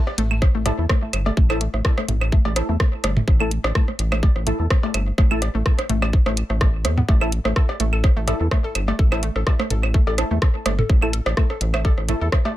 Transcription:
0.07 cross-stick, cowbell
0.18 analog synth bass A1, synth arpeggio sound A3, closed hi-hat
0.31 synth arpeggio sound A3, claves
0.42 kick, cross-stick
0.55 analog synth bass A1, synth arpeggio sound A3
0.66 synth stab A3 E4 A4, synth arpeggio sound A3, cross-stick, closed hi-hat, mid tom, cowbell
0.78 analog synth bass E2, synth stab A3 E4 A4
0.89 synth arpeggio sound A3, kick, cross-stick
1.02 synth arpeggio sound A3
1.13 analog synth bass G1, cross-stick, closed hi-hat, claves
1.26 synth arpeggio sound A3, cowbell
1.37 analog synth bass A1, synth arpeggio sound A3, kick
1.50 synth stab A3 E4 A4, cross-stick, claves
1.61 synth arpeggio sound A3, closed hi-hat
1.74 analog synth bass A1, synth arpeggio sound A3, cross-stick
1.85 kick, cross-stick, cowbell
1.98 synth arpeggio sound A3, cross-stick
2.08 analog synth bass A1, synth arpeggio sound A3, closed hi-hat, mid tom
2.21 cross-stick, claves
2.32 synth arpeggio sound A3, kick
2.45 analog synth bass A1, synth arpeggio sound A3, cowbell
2.56 synth stab A3 E4 A4, cross-stick, closed hi-hat
2.69 analog synth bass E2, synth arpeggio sound A3, synth stab A3 E4 A4
2.80 synth arpeggio sound A3, kick, cross-stick
3.04 analog synth bass G1, synth arpeggio sound A3, cross-stick, closed hi-hat, cowbell
3.17 synth arpeggio sound A3, mid tom
3.28 analog synth bass A1, kick, cross-stick
3.40 synth arpeggio sound A3, synth stab A3 E4 A4, claves
3.51 synth arpeggio sound A3, closed hi-hat
3.64 analog synth bass A1, cross-stick, cowbell
3.75 synth arpeggio sound A3, kick, cross-stick
3.88 synth arpeggio sound A3, cross-stick
3.99 analog synth bass A1, closed hi-hat
4.12 synth arpeggio sound A3, cross-stick, claves
4.23 synth arpeggio sound A3, kick, cowbell
4.36 analog synth bass A1, cross-stick
4.47 synth arpeggio sound A3, synth stab A3 E4 A4, closed hi-hat, mid tom
4.59 analog synth bass E2, synth arpeggio sound A3, synth stab A3 E4 A4
4.70 kick, cross-stick
4.83 synth arpeggio sound A3, cowbell
4.94 analog synth bass G1, synth arpeggio sound A3, cross-stick, closed hi-hat, claves
5.18 analog synth bass A1, synth arpeggio sound A3, kick, cross-stick
5.31 synth arpeggio sound A3, synth stab A3 E4 A4, claves
5.42 cross-stick, closed hi-hat, cowbell
5.55 analog synth bass A1, synth arpeggio sound A3
5.66 synth arpeggio sound A3, kick, cross-stick
5.79 cross-stick, closed hi-hat
5.89 analog synth bass A1, synth arpeggio sound A3, closed hi-hat, mid tom
6.02 synth arpeggio sound A3, cross-stick, cowbell, claves
6.13 kick
6.26 analog synth bass A1, synth arpeggio sound A3, cross-stick
6.37 closed hi-hat
6.50 analog synth bass A1, synth arpeggio sound A3, cross-stick
6.61 synth arpeggio sound A3, kick, cross-stick, cowbell
6.85 analog synth bass E2, synth arpeggio sound A3, cross-stick, closed hi-hat
6.98 synth arpeggio sound B3, mid tom
7.09 analog synth bass A1, synth arpeggio sound A3, kick, cowbell
7.21 synth stab A3 E4 A4, synth arpeggio sound A4, cross-stick, claves
7.32 closed hi-hat
7.45 analog synth bass A1, synth arpeggio sound A3, cross-stick
7.56 synth arpeggio sound A4, kick, cross-stick
7.69 cross-stick, cowbell
7.80 analog synth bass A1, synth arpeggio sound A3, closed hi-hat
7.93 synth arpeggio sound A4, claves
8.04 kick, cross-stick
8.17 analog synth bass A1, synth arpeggio sound A3
8.28 synth stab A3 E4 A4, synth arpeggio sound A4, cross-stick, closed hi-hat, mid tom, cowbell
8.40 analog synth bass E2, synth stab A3 E4 A4
8.51 synth arpeggio sound A3, kick, cross-stick
8.64 synth arpeggio sound A4
8.75 analog synth bass G1, cross-stick, closed hi-hat, claves
8.88 synth arpeggio sound A3, cowbell
8.99 analog synth bass A1, synth arpeggio sound A4, kick
9.12 synth stab A3 E4 A4, cross-stick, claves
9.23 synth arpeggio sound A3, closed hi-hat
9.36 analog synth bass A1, synth arpeggio sound A4, cross-stick
9.47 kick, cross-stick, cowbell
9.59 synth arpeggio sound A3, cross-stick
9.70 analog synth bass A1, synth arpeggio sound A4, closed hi-hat, mid tom
9.83 cross-stick, claves
9.94 synth arpeggio sound A3, kick
10.07 analog synth bass A1, synth arpeggio sound A4, cowbell
10.18 synth stab A3 E4 A4, cross-stick, closed hi-hat
10.31 analog synth bass E2, synth stab A3 E4 A4, synth arpeggio sound A3
10.42 synth arpeggio sound A4, kick, cross-stick
10.66 analog synth bass G1, synth arpeggio sound A3, cross-stick, closed hi-hat, cowbell
10.79 synth arpeggio sound A4, mid tom
10.89 analog synth bass A1, kick, cross-stick
11.02 synth arpeggio sound A3, synth stab A3 E4 A4, claves
11.13 synth arpeggio sound A4, closed hi-hat
11.26 analog synth bass A1, cross-stick, cowbell
11.37 synth arpeggio sound A3, kick, cross-stick
11.50 synth arpeggio sound A4, cross-stick
11.61 analog synth bass A1, closed hi-hat
11.74 synth arpeggio sound A3, cross-stick, claves
11.85 synth arpeggio sound A4, kick, cowbell
11.98 analog synth bass A1, cross-stick
12.09 synth arpeggio sound A3, synth stab A3 E4 A4, closed hi-hat, mid tom
12.21 analog synth bass E2, synth stab A3 E4 A4, synth arpeggio sound A4
12.32 kick, cross-stick
12.45 synth arpeggio sound A3, cowbell

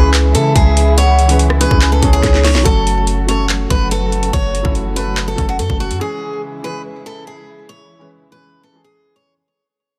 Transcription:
Already playing: 808-style bass C#2, string section C#3 E3 G#3 E4, felt piano E3 G#3 C#4 G#4, steel-string acoustic guitar B4
0.14 clap, closed hi-hat
0.35 808-style bass C#3, steel-string acoustic guitar A4, soft synth lead E5, closed hi-hat
0.56 808-style bass C#2, steel-string acoustic guitar G#4, kick, closed hi-hat
0.77 closed hi-hat
0.97 steel-string acoustic guitar C#5, soft synth lead F#5, closed hi-hat
1.19 closed hi-hat
1.27 felt piano E3 G#3 C#4 B4, closed hi-hat
1.39 closed hi-hat
1.50 cross-stick
1.59 felt piano E3 G#3 C#4 G#4, steel-string acoustic guitar B4, closed hi-hat
1.71 808-style bass C#2, kick
1.81 soft synth lead G#5, clap, closed hi-hat
1.92 steel-string acoustic guitar A4
2.01 808-style bass C#2, felt piano E3 G#3 C#4 G#4, soft synth lead C#5, kick, closed hi-hat
2.13 steel-string acoustic guitar G#4
2.23 808-style bass C#2, kick, snare, closed hi-hat
2.34 snare
2.44 steel-string acoustic guitar C#5, snare, open hi-hat
2.55 808-style bass B1, snare
2.63 808-style bass F#1, string section C#3 F#3 A3 F#4, felt piano F#3 A3 C#4 A4, steel-string acoustic guitar A4, kick, closed hi-hat
2.87 closed hi-hat
3.07 closed hi-hat
3.27 felt piano F#3 A3 C#4 A4, steel-string acoustic guitar C#5, closed hi-hat
3.49 clap, closed hi-hat
3.70 808-style bass F#1, steel-string acoustic guitar B4, kick, closed hi-hat
3.91 steel-string acoustic guitar A4, closed hi-hat
4.12 closed hi-hat
4.23 closed hi-hat
4.33 808-style bass F#1, steel-string acoustic guitar C#5, kick, closed hi-hat
4.55 closed hi-hat
4.62 808-style bass F#1, felt piano F#3 A3 C#4 E4, kick
4.75 closed hi-hat
4.95 felt piano F#3 A3 C#4 A4, steel-string acoustic guitar B4, closed hi-hat
5.17 clap, closed hi-hat
5.28 steel-string acoustic guitar A4
5.36 808-style bass F#1, felt piano F#3 A3 C#4 A4, kick, closed hi-hat
5.49 steel-string acoustic guitar F#4
5.59 808-style bass F#2, steel-string acoustic guitar A4, closed hi-hat
5.70 808-style bass F#1, kick
5.80 steel-string acoustic guitar F#4, closed hi-hat
5.91 808-style bass F#2, closed hi-hat
6.00 felt piano E3 G#3 C#4 G#4, string section E3 G#3 E4, steel-string acoustic guitar G#4
6.62 felt piano E3 G#3 C#4 G#4, steel-string acoustic guitar B4
7.06 steel-string acoustic guitar A4
7.27 steel-string acoustic guitar G#4
7.69 steel-string acoustic guitar C#5
7.99 felt piano E3 G#3 C#4 B4
8.31 felt piano E3 G#3 C#4 G#4, steel-string acoustic guitar B4
8.63 steel-string acoustic guitar A4
8.72 felt piano E3 G#3 C#4 G#4
8.84 steel-string acoustic guitar G#4
9.16 steel-string acoustic guitar C#5

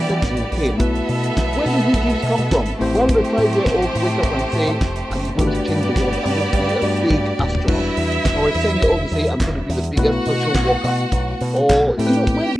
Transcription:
Already playing: tine electric piano G3 D4 E4 F#4 B4, violin section B3 G4 D5
0.09 picked electric bass E3, closed hi-hat
0.22 picked electric bass A1, kick, snare, closed hi-hat
0.37 closed hi-hat
0.52 picked electric bass A#1, open hi-hat
0.66 closed hi-hat
0.78 picked electric bass B1, tine electric piano A3 B3 E4 F#4 B4, violin section B3 A4 E5, kick, closed hi-hat
0.95 closed hi-hat
1.09 picked electric bass B2, open hi-hat
1.24 closed hi-hat
1.37 picked electric bass B1, kick, snare, closed hi-hat
1.53 closed hi-hat
1.66 picked electric bass B2, open hi-hat
1.80 closed hi-hat
1.94 picked electric bass B1, kick, closed hi-hat
2.10 closed hi-hat
2.22 picked electric bass B2, open hi-hat
2.38 picked electric bass B2, closed hi-hat
2.51 picked electric bass G#1, kick, snare, closed hi-hat
2.66 closed hi-hat
2.79 picked electric bass A1, tine electric piano A3 C4 E4 G4 C5, violin section A3 G4 C5, open hi-hat
2.95 closed hi-hat
3.09 kick, closed hi-hat
3.25 closed hi-hat
3.38 picked electric bass A2, open hi-hat
3.53 closed hi-hat
3.66 picked electric bass A1, kick, snare, closed hi-hat
3.82 closed hi-hat
3.95 picked electric bass A2, open hi-hat
4.10 closed hi-hat
4.23 picked electric bass A1, kick, closed hi-hat
4.39 closed hi-hat
4.52 picked electric bass A2, open hi-hat
4.67 picked electric bass A2, closed hi-hat
4.81 picked electric bass F1, kick, snare, closed hi-hat
4.96 closed hi-hat
5.10 picked electric bass F#1, open hi-hat
5.25 closed hi-hat
5.37 picked electric bass G1, tine electric piano A3 D4 F#4 G4 A4, violin section B3 G4 D5, kick, closed hi-hat
5.47 tine electric piano B4
5.55 closed hi-hat
5.67 picked electric bass G2, open hi-hat
5.83 closed hi-hat
5.96 picked electric bass G1, kick, snare, closed hi-hat
6.13 closed hi-hat
6.25 picked electric bass G2, open hi-hat
6.40 closed hi-hat
6.53 picked electric bass G2, kick, closed hi-hat
6.69 closed hi-hat
6.82 picked electric bass G2, tine electric piano A3 D4 F#4 G4 D5, open hi-hat
6.97 closed hi-hat
7.10 picked electric bass G2, kick, high tom
7.39 picked electric bass D#1, mid tom
7.55 floor tom
7.66 picked electric bass E1, tine electric piano F#3 D4 E4 F#4 B4, violin section E4 E5, kick, crash
7.73 tine electric piano G3
7.97 picked electric bass E2, open hi-hat
8.12 closed hi-hat
8.25 picked electric bass E1, kick, snare, clap, closed hi-hat
8.54 picked electric bass E2, open hi-hat
8.69 closed hi-hat
8.82 picked electric bass E1, kick, closed hi-hat
9.11 picked electric bass E2, open hi-hat
9.27 closed hi-hat
9.40 picked electric bass E1, kick, snare, clap, closed hi-hat
9.69 picked electric bass E2, open hi-hat
9.84 closed hi-hat
9.96 picked electric bass B1, tine electric piano A3 B3 E4 F#4 B4, violin section F#4 F#5, kick, closed hi-hat
10.25 picked electric bass B2, open hi-hat
10.41 closed hi-hat
10.55 picked electric bass B1, kick, snare, clap, closed hi-hat
10.84 picked electric bass B2, open hi-hat
10.99 closed hi-hat
11.12 picked electric bass B1, kick, closed hi-hat
11.41 picked electric bass B2, open hi-hat
11.56 closed hi-hat
11.70 picked electric bass B1, kick, snare, clap, closed hi-hat
11.97 picked electric bass A2, tine electric piano A3 C4 E4 G4 A4, violin section G4 G5, open hi-hat
12.07 tine electric piano B4
12.13 closed hi-hat
12.27 kick, closed hi-hat

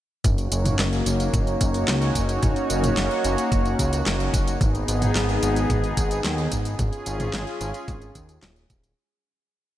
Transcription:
0.24 analog synth bass F#1, analog synth pad A#3 C#4 D#4 F#4 C#5, kick, closed hi-hat, mid tom, tambourine
0.38 closed hi-hat, tambourine
0.52 analog synth bass F#1, closed hi-hat, tambourine
0.65 closed hi-hat, mid tom, tambourine
0.79 analog synth bass F#1, snare, clap, closed hi-hat, tambourine
0.93 closed hi-hat, tambourine
1.06 analog synth bass F#1, closed hi-hat, tambourine
1.20 closed hi-hat, tambourine
1.34 analog synth bass F#1, kick, closed hi-hat, mid tom, tambourine
1.47 closed hi-hat, tambourine
1.61 analog synth bass F#1, kick, closed hi-hat, tambourine
1.74 closed hi-hat, tambourine
1.88 analog synth bass C#2, snare, clap, closed hi-hat, tambourine
2.02 closed hi-hat, tambourine
2.15 analog synth bass F#1, kick, closed hi-hat, tambourine
2.29 closed hi-hat, tambourine
2.43 analog synth bass F#1, analog synth pad A#3, kick, closed hi-hat, mid tom, tambourine
2.56 closed hi-hat, tambourine
2.70 analog synth bass F#1, closed hi-hat, tambourine
2.84 closed hi-hat, mid tom, tambourine
2.97 analog synth bass F#1, snare, clap, closed hi-hat, tambourine
3.11 closed hi-hat, tambourine
3.24 analog synth bass F#1, closed hi-hat, tambourine
3.38 closed hi-hat, tambourine
3.52 analog synth bass F#1, kick, closed hi-hat, tambourine
3.65 closed hi-hat, tambourine
3.79 analog synth bass C#2, kick, closed hi-hat, tambourine
3.93 closed hi-hat, tambourine
4.06 analog synth bass F#1, snare, clap, closed hi-hat, tambourine
4.20 closed hi-hat, tambourine
4.34 analog synth bass F#1, kick, closed hi-hat, tambourine
4.48 closed hi-hat, tambourine
4.61 analog synth bass G#1, analog synth pad B3 D#4 G#4, kick, closed hi-hat, mid tom, tambourine
4.75 closed hi-hat, tambourine
4.88 analog synth bass G#1, closed hi-hat, tambourine
5.02 closed hi-hat, mid tom, tambourine
5.15 analog synth bass G#1, snare, clap, closed hi-hat, tambourine
5.29 closed hi-hat, tambourine
5.43 analog synth bass G#1, closed hi-hat, tambourine
5.56 closed hi-hat, tambourine
5.70 analog synth bass G#1, kick, closed hi-hat, mid tom, tambourine
5.84 closed hi-hat, tambourine
5.97 analog synth bass G#1, kick, closed hi-hat, tambourine
6.11 closed hi-hat, tambourine
6.24 analog synth bass D#2, snare, clap, closed hi-hat, tambourine
6.38 closed hi-hat, tambourine
6.52 analog synth bass G#1, kick, closed hi-hat, tambourine
6.65 closed hi-hat, tambourine
6.79 analog synth bass G#1, analog synth pad C#4 F4 G#4, kick, closed hi-hat, mid tom, tambourine
6.93 closed hi-hat, tambourine
7.06 analog synth bass G#1, closed hi-hat, tambourine
7.20 closed hi-hat, mid tom, tambourine
7.33 analog synth bass G#1, snare, clap, closed hi-hat, tambourine
7.47 closed hi-hat, tambourine
7.61 analog synth bass G#1, closed hi-hat, tambourine
7.74 closed hi-hat, tambourine
7.88 analog synth bass G#1, kick, closed hi-hat, tambourine
8.02 closed hi-hat, tambourine
8.15 analog synth bass D#2, kick, closed hi-hat, tambourine
8.29 closed hi-hat, tambourine
8.43 analog synth bass D#1, snare, clap, closed hi-hat, tambourine
8.56 closed hi-hat, tambourine
8.70 analog synth bass D#1, kick, closed hi-hat, tambourine
8.84 closed hi-hat, tambourine

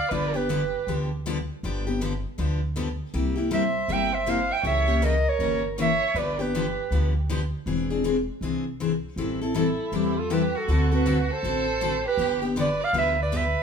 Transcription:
Already playing: violin D5, clarinet F5
0.09 upright bass G1, steel-string acoustic guitar D3 F3 B3 D4 G4, violin B4, clarinet D5
0.34 steel-string acoustic guitar B3 D4 G4, violin G4, clarinet B4
0.49 steel-string acoustic guitar D3 F3 B3 D4 G4
0.87 upright bass D2, steel-string acoustic guitar D3 F3 B3 D4 G4
1.26 steel-string acoustic guitar D3 F3 B3 D4 G4
1.63 upright bass G1, steel-string acoustic guitar D3 F3 B3 D4 G4
1.87 steel-string acoustic guitar B3 D4 G4
2.01 steel-string acoustic guitar D3 F3 B3 D4 G4
2.38 upright bass D2, steel-string acoustic guitar D3 F3 B3 D4 G4
2.76 steel-string acoustic guitar D3 F3 B3 D4 G4
3.14 upright bass C2, steel-string acoustic guitar C3 G3 A#3 E4 G4
3.36 steel-string acoustic guitar A#3 E4 G4
3.51 steel-string acoustic guitar C3 G3 A#3 E4 G4, violin C5, clarinet E5
3.88 upright bass G1, steel-string acoustic guitar C3 G3 A#3 E4 G4, violin E5
3.93 clarinet G5
4.12 violin C5, clarinet E5
4.26 steel-string acoustic guitar C3 G3 A#3 E4 G4, violin C5, clarinet F5
4.51 violin E5, clarinet G5
4.63 upright bass C#2, steel-string acoustic guitar C#3 E3 A#3 C#4 G4, violin C#5, clarinet E5
4.88 steel-string acoustic guitar A#3 C#4 G4
5.02 steel-string acoustic guitar C#3 E3 A#3 C#4 G4, violin A#4, clarinet D#5
5.26 violin A#4, clarinet C#5
5.39 upright bass G1, steel-string acoustic guitar C#3 E3 A#3 C#4 G4
5.78 steel-string acoustic guitar C#3 E3 A#3 C#4 G4, violin C#5, clarinet E5
6.14 upright bass G1, steel-string acoustic guitar D3 F3 B3 D4 G4, violin B4, clarinet D5
6.39 steel-string acoustic guitar B3 D4 G4, violin G4, clarinet B4
6.55 steel-string acoustic guitar D3 F3 B3 D4 G4
6.91 upright bass D2, steel-string acoustic guitar D3 F3 B3 D4 G4
7.29 steel-string acoustic guitar D3 F3 B3 D4 G4
7.66 upright bass E1, steel-string acoustic guitar E3 C4 D4 G#4
7.90 steel-string acoustic guitar C4 D4 G#4
8.04 steel-string acoustic guitar E3 C4 D4 G#4
8.41 upright bass C2, steel-string acoustic guitar E3 C4 D4 G#4
8.80 steel-string acoustic guitar E3 C4 D4 G#4
9.16 upright bass A1, steel-string acoustic guitar E3 G3 C4 E4 A4
9.41 steel-string acoustic guitar C4 E4 A4
9.54 steel-string acoustic guitar E3 G3 C4 E4 A4, violin E4, clarinet A4
9.92 upright bass E2, steel-string acoustic guitar E3 G3 C4 E4 A4, violin E4, clarinet G4
10.16 violin F4, clarinet A4
10.30 steel-string acoustic guitar E3 G3 C4 E4 A4, violin G4, clarinet B4
10.55 violin F#4, clarinet A4
10.68 upright bass D2, steel-string acoustic guitar D3 A3 C4 F#4 A4
10.92 steel-string acoustic guitar C4 F#4 A4, violin F#4, clarinet B4
11.06 steel-string acoustic guitar D3 A3 C4 F#4 A4
11.30 violin A4, clarinet C5
11.43 upright bass A1, steel-string acoustic guitar D3 A3 C4 F#4 A4
11.81 steel-string acoustic guitar D3 A3 C4 F#4 A4
12.07 violin G4, clarinet B4
12.17 upright bass G1, steel-string acoustic guitar D3 F3 B3 D4 G4
12.42 steel-string acoustic guitar B3 D4 G4
12.56 steel-string acoustic guitar D3 F3 B3 D4 G4, violin B4
12.61 clarinet D5
12.81 violin D5, clarinet F5
12.93 upright bass D2, steel-string acoustic guitar D3 F3 B3 D4 G4, violin B4
12.98 clarinet E5
13.19 violin B4, clarinet D5
13.32 steel-string acoustic guitar D3 F3 B3 D4 G4, violin B4
13.37 clarinet E5

